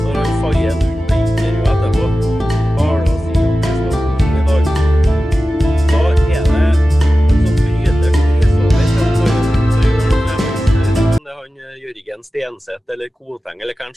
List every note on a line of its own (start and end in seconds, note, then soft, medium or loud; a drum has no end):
0.00 0.10 A1 loud
0.00 0.13 G3 medium
0.00 0.26 A3 medium
0.00 0.13 C4 medium
0.00 0.12 E4 medium
0.00 0.11 A4 medium
0.00 0.14 A4 medium
0.00 0.26 A4 medium
0.12 0.50 A1 medium
0.12 0.24 G3 soft
0.12 0.25 C4 soft
0.12 0.25 E4 soft
0.12 0.55 G4 medium
0.12 0.24 A4 soft
0.24 0.53 A2 medium
0.24 0.53 E3 medium
0.24 0.51 G3 medium
0.24 0.52 C4 medium
0.24 0.53 E4 medium
0.24 0.54 A4 medium
0.24 cross-stick medium
0.24 shaker soft
0.52 1.05 E2 medium
0.52 0.70 G3 medium
0.52 0.70 C4 medium
0.52 1.06 E4 medium
0.52 0.69 E4 medium
0.52 0.68 A4 medium
0.52 kick medium
0.52 shaker soft
0.69 1.00 G3 soft
0.69 0.99 C4 soft
0.69 0.98 E4 soft
0.69 0.96 A4 soft
0.69 shaker soft
0.81 kick medium
0.81 shaker medium
0.97 1.08 G3 soft
0.97 1.09 C4 soft
0.97 1.10 E4 soft
0.97 1.09 A4 soft
1.09 1.62 A1 medium
1.09 1.36 G3 medium
1.09 1.37 C4 medium
1.09 1.39 E4 medium
1.09 1.37 E4 medium
1.09 1.38 A4 medium
1.09 kick medium
1.09 shaker medium
1.26 shaker soft
1.37 1.82 A2 medium
1.37 1.83 E3 medium
1.37 1.83 G3 medium
1.37 1.83 C4 medium
1.37 1.82 E4 medium
1.37 1.67 F4 medium
1.37 1.81 A4 medium
1.37 cross-stick medium
1.37 shaker medium
1.65 1.92 G1 medium
1.65 1.93 G4 medium
1.65 kick medium
1.65 cross-stick soft
1.65 shaker medium
1.82 1.93 G3 soft
1.82 1.94 C4 soft
1.82 1.94 E4 soft
1.82 1.94 A4 soft
1.94 2.35 A1 loud
1.94 2.22 A2 medium
1.94 2.23 E3 medium
1.94 2.20 G3 medium
1.94 2.22 C4 medium
1.94 2.23 E4 medium
1.94 2.40 A4 medium
1.94 2.23 A4 medium
1.94 kick loud
1.94 shaker medium
2.22 2.39 G3 medium
2.22 2.40 C4 medium
2.22 2.39 E4 medium
2.22 2.38 A4 medium
2.22 shaker soft
2.39 2.76 A1 medium
2.39 2.50 G3 soft
2.39 2.50 C4 soft
2.39 2.51 E4 soft
2.39 2.80 G4 medium
2.39 2.50 A4 soft
2.50 2.79 A2 medium
2.50 2.79 E3 medium
2.50 2.76 G3 medium
2.50 2.77 C4 medium
2.50 2.78 E4 medium
2.50 2.79 A4 medium
2.50 cross-stick medium
2.50 shaker soft
2.77 3.31 E2 medium
2.77 2.95 G3 medium
2.77 2.96 C4 medium
2.77 2.94 E4 medium
2.77 3.35 E4 medium
2.77 2.93 A4 medium
2.77 shaker soft
2.94 3.25 G3 soft
2.94 3.24 C4 soft
2.94 3.23 E4 soft
2.94 3.21 A4 soft
3.06 kick medium
3.06 shaker medium
3.22 3.33 G3 soft
3.22 3.35 C4 soft
3.22 3.35 E4 soft
3.22 3.34 A4 soft
3.34 3.87 A1 medium
3.34 3.63 G3 medium
3.34 3.63 C4 medium
3.34 3.62 E4 medium
3.34 3.64 E4 medium
3.34 3.64 A4 medium
3.34 kick medium
3.34 shaker medium
3.63 4.08 A2 medium
3.63 4.09 E3 medium
3.63 4.09 G3 medium
3.63 4.09 C4 medium
3.63 4.08 E4 medium
3.63 3.90 F4 medium
3.63 4.06 A4 medium
3.63 cross-stick loud
3.63 shaker medium
3.91 4.17 C2 medium
3.91 4.21 G4 medium
3.91 cross-stick soft
3.91 shaker medium
4.08 4.20 G3 soft
4.08 4.20 C4 soft
4.08 4.20 E4 medium
4.08 4.19 A4 soft
4.19 4.61 D2 loud
4.19 4.36 D3 medium
4.19 6.45 A3 medium
4.19 4.37 A3 medium
4.19 4.37 D4 medium
4.19 4.37 F4 medium
4.19 4.66 A4 medium
4.19 4.35 A4 medium
4.19 kick loud
4.19 shaker medium
4.36 4.48 D4 soft
4.36 4.49 F4 soft
4.36 4.48 A4 soft
4.47 4.65 A3 medium
4.47 4.65 D4 medium
4.47 4.65 F4 medium
4.47 5.04 A4 medium
4.47 4.63 A4 medium
4.47 shaker soft
4.64 5.04 D2 medium
4.64 4.76 D4 soft
4.64 4.76 F4 soft
4.64 5.06 G4 medium
4.64 4.76 A4 soft
4.64 shaker soft
4.75 5.04 D3 medium
4.75 5.02 A3 medium
4.75 5.32 D4 medium
4.75 5.03 D4 medium
4.75 5.04 F4 medium
4.75 5.05 A4 medium
4.75 cross-stick medium
4.75 shaker medium
5.03 5.57 A1 medium
5.03 5.21 A3 medium
5.03 5.21 D4 medium
5.03 5.63 E4 medium
5.03 5.21 F4 medium
5.03 5.61 A4 medium
5.03 5.19 A4 medium
5.03 kick medium
5.03 shaker soft
5.20 5.51 D4 soft
5.20 5.49 F4 soft
5.20 5.47 A4 medium
5.32 5.87 D4 medium
5.32 kick medium
5.32 shaker medium
5.48 5.60 D4 soft
5.48 5.61 F4 soft
5.48 5.60 A4 medium
5.60 6.13 D2 medium
5.60 5.88 A3 medium
5.60 5.88 D4 medium
5.60 5.89 F4 medium
5.60 6.16 A4 medium
5.60 5.89 A4 medium
5.60 kick medium
5.60 shaker medium
5.64 5.91 E4 medium
5.78 shaker soft
5.88 6.34 D3 medium
5.88 6.34 A3 medium
5.88 7.01 D4 medium
5.88 6.34 D4 medium
5.88 6.34 F4 medium
5.88 6.32 A4 medium
5.88 cross-stick loud
5.88 shaker medium
5.92 6.29 F4 medium
6.17 6.43 C2 medium
6.17 6.73 A4 medium
6.17 kick medium
6.17 shaker soft
6.29 6.43 E4 medium
6.33 6.45 D4 soft
6.33 6.45 F4 soft
6.33 6.45 A4 medium
6.33 shaker soft
6.44 6.87 D2 loud
6.44 6.73 D3 medium
6.44 6.71 A3 medium
6.44 8.70 A3 medium
6.44 6.72 D4 medium
6.44 6.73 F4 medium
6.44 6.74 A4 medium
6.44 kick loud
6.44 shaker medium
6.49 8.12 D4 medium
6.72 6.90 A3 medium
6.72 6.90 D4 medium
6.72 6.90 F4 medium
6.72 7.30 A4 medium
6.72 6.88 A4 medium
6.72 shaker soft
6.89 7.27 D2 medium
6.89 7.00 D4 soft
6.89 7.01 F4 soft
6.89 7.01 A4 medium
6.89 shaker soft
7.00 7.29 D3 medium
7.00 7.27 A3 medium
7.00 7.29 D4 medium
7.00 7.56 D4 medium
7.00 7.29 F4 medium
7.00 7.30 A4 medium
7.00 cross-stick loud
7.00 shaker medium
7.28 7.82 A1 medium
7.28 7.46 A3 medium
7.28 7.47 D4 medium
7.28 7.46 F4 medium
7.28 7.85 A4 medium
7.28 7.44 A4 medium
7.28 kick medium
7.28 shaker soft
7.45 7.76 D4 soft
7.45 7.75 F4 medium
7.45 7.73 A4 medium
7.45 shaker soft
7.57 8.13 D4 medium
7.57 kick medium
7.57 shaker medium
7.74 7.85 D4 soft
7.74 7.87 F4 medium
7.74 7.86 A4 medium
7.85 8.38 D2 medium
7.85 8.12 A3 medium
7.85 8.13 D4 medium
7.85 8.13 F4 medium
7.85 8.42 A4 medium
7.85 8.14 A4 medium
7.85 kick medium
7.85 shaker medium
8.03 shaker soft
8.13 8.59 D3 medium
8.13 8.59 A3 medium
8.13 8.77 D4 medium
8.13 8.59 D4 medium
8.13 8.58 F4 medium
8.13 8.56 A4 medium
8.13 cross-stick loud
8.13 shaker medium
8.42 8.68 G1 medium
8.42 8.98 A4 medium
8.42 kick medium
8.42 cross-stick soft
8.42 shaker medium
8.57 8.70 D4 medium
8.57 8.71 F4 medium
8.57 8.70 A4 medium
8.69 9.12 A1 loud
8.69 8.98 A2 medium
8.69 8.98 E3 medium
8.69 8.95 G3 medium
8.69 10.94 G3 medium
8.69 8.97 C4 medium
8.69 8.98 E4 medium
8.69 11.18 G4 medium
8.69 8.99 A4 medium
8.69 11.18 C5 medium
8.69 11.18 A5 medium
8.69 10.93 E6 medium
8.69 kick loud
8.69 crash loud
8.74 9.01 E4 medium
8.87 shaker medium
8.97 9.25 G3 medium
8.97 9.25 C4 medium
8.97 9.26 E4 medium
8.97 9.26 A4 medium
8.97 9.53 C5 medium
8.97 shaker soft
9.01 9.26 F4 medium
9.15 9.52 A1 medium
9.15 shaker medium
9.25 9.54 A2 medium
9.25 9.55 E3 medium
9.25 9.53 G3 medium
9.25 9.54 C4 medium
9.25 10.66 E4 medium
9.25 9.55 E4 medium
9.25 9.55 A4 medium
9.25 snare loud
9.25 shaker medium
9.29 9.84 G4 medium
9.43 shaker medium
9.54 10.11 A1 loud
9.54 9.71 G3 medium
9.54 9.72 C4 medium
9.54 9.71 E4 medium
9.54 9.70 A4 medium
9.54 10.10 C5 medium
9.54 kick medium
9.54 shaker soft
9.71 10.01 G3 soft
9.71 10.01 C4 soft
9.71 9.99 E4 medium
9.71 9.98 A4 medium
9.71 shaker medium
9.82 10.12 A4 medium
9.82 10.39 E5 medium
9.82 kick medium
9.82 shaker medium
9.99 10.29 G3 soft
9.99 10.29 C4 medium
9.99 10.28 E4 soft
9.99 10.27 A4 soft
9.99 shaker medium
10.11 10.63 G1 medium
10.11 11.18 C5 medium
10.11 10.64 C5 medium
10.11 kick medium
10.11 shaker medium
10.27 10.40 C4 soft
10.27 10.40 E4 soft
10.27 10.39 A4 medium
10.27 shaker soft
10.31 10.39 G3 soft
10.39 10.68 A2 medium
10.39 10.68 E3 medium
10.39 10.66 G3 medium
10.39 10.67 C4 medium
10.39 10.68 E4 medium
10.39 10.69 A4 medium
10.39 11.18 E5 medium
10.39 snare loud
10.39 shaker medium
10.56 shaker medium
10.67 10.93 G1 medium
10.67 10.84 G3 medium
10.67 10.85 C4 medium
10.67 11.18 E4 medium
10.67 10.84 E4 medium
10.67 10.82 A4 medium
10.67 kick loud
10.67 snare soft
10.67 shaker medium
10.84 10.95 G3 soft
10.84 10.96 C4 medium
10.84 10.96 E4 medium
10.84 10.95 A4 medium
10.84 shaker soft
10.94 11.18 A1 loud
10.94 11.18 A2 medium
10.94 11.18 E3 medium
10.94 11.18 G3 medium
10.94 11.18 C4 medium
10.94 11.18 E4 medium
10.94 11.18 A4 medium
10.94 11.18 D6 medium
10.94 shaker medium
11.12 shaker medium